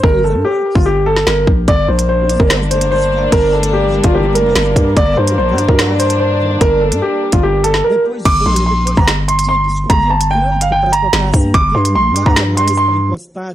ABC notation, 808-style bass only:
X:1
M:4/4
L:1/16
Q:1/4=146
K:Gm
V:1 name="808-style bass" clef=bass
G,,,3 G,, z3 G,,,4- G,,, G,,,2 B,,,2 | G,,,2 B,,,4- B,,, G,,,8- G,,, | G,,,6- G,,, G,,,4 F,,, G,,,2 G,,2 | G,,,2 G,,2 B,,,3/2 G,,3/2 G,,8- G,, |
G,,,3 G,, z3 G,,,4- G,,, z4 | G,,,2 B,,,4- B,,, G,,,8- G,,, | G,,,12 G,,,2 G,,2 | G,,,2 G,,2 B,,,3/2 G,,3/2 G,,8- G,, |]